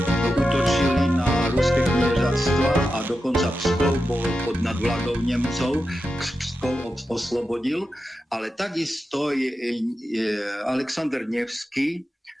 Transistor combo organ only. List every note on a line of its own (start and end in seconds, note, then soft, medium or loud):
0.07 0.28 C#4 medium
0.07 0.29 F4 medium
0.07 0.29 A#4 medium
0.67 0.88 C#4 medium
0.67 0.88 F4 medium
0.67 0.89 A#4 medium
1.26 1.47 C#4 medium
1.26 1.47 F4 medium
1.26 1.48 A#4 medium
1.87 2.07 C4 medium
1.87 2.08 F4 medium
1.87 2.08 G#4 medium
2.45 2.66 C4 medium
2.45 2.67 F4 medium
2.45 2.67 G#4 medium
2.75 2.85 C#4 loud
2.75 2.85 D#4 loud
2.75 2.85 G#4 loud
3.34 3.44 C4 medium
3.34 3.44 F4 medium
3.34 3.44 A4 medium
3.65 3.74 C4 medium
3.65 3.74 F4 medium
3.65 3.75 A4 medium
3.80 3.89 C4 medium
3.80 3.90 F4 medium
3.80 3.89 A4 medium
4.24 4.45 C#4 medium
4.24 4.45 F4 medium
4.24 4.45 A#4 medium
4.84 5.05 C#4 medium
4.84 5.05 F4 medium
4.84 5.06 A#4 medium
5.44 5.65 C#4 medium
5.44 5.65 F4 medium
5.44 5.65 A#4 medium
6.04 6.24 C#4 medium
6.04 6.25 F4 medium
6.04 6.25 A#4 medium
6.62 6.83 C4 medium
6.62 6.84 F4 medium
6.62 6.84 G#4 medium
7.22 7.43 C4 medium
7.22 7.43 F4 medium
7.22 7.43 A#4 medium
7.82 8.03 C#4 medium
7.82 8.03 D#4 medium
7.82 8.03 G#4 medium
8.42 8.63 C#4 medium
8.42 8.63 D#4 medium
8.42 8.63 F#4 medium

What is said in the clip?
utočili na ruské kniežatstva a dokonca Pskov bol pod nadvládou Nemcov, Pskov oslobodil, ale takisto je, je Alexander Nevsky